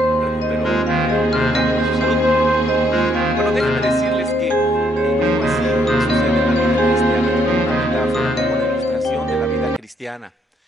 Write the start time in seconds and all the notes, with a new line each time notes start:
Already playing: D#2 C4 G#4 C5 C6
0.19 C5
0.41 C5 D#5
0.64 G#3 F4 C5
0.87 D#3 C5 F5
1.09 G#4 C5 D#5
1.33 C3 C5 F6
1.55 C4 C5 D#5
1.78 C5 D#5
2.00 C5
2.23 C5 C6
2.46 C5
2.68 C5 D#5
2.91 G#3 F4 C5
3.14 D#3 C5 F5
3.37 G#4 C5 D#5
3.60 C3 C5 F6
3.82 C4 C5 D#5
4.06 C5 D#5
4.28 C5
4.50 D#2 C4 F4 G#4 C5 G#5
4.73 C5
4.96 G#4 C5 C#5
5.18 F3 D#4 C5
5.41 C#3 C5 D#5
5.64 G#4 C5
5.87 C3 C5 D#6
6.09 C4 C5 C#5 D#5
6.32 C5
6.56 C5
6.78 G#4 C5 G#5
7.01 C5
7.23 G#4 C5 C#5
7.46 F3 D#4 C5
7.69 C#3 C5 D#5
7.92 G#4 C5
8.14 C3 C5 D#6
8.37 C4 C5 C#5 D#5
8.60 C5
8.82 C5
9.04 D#2 C#4 G4 G5
9.28 A#4
9.51 C5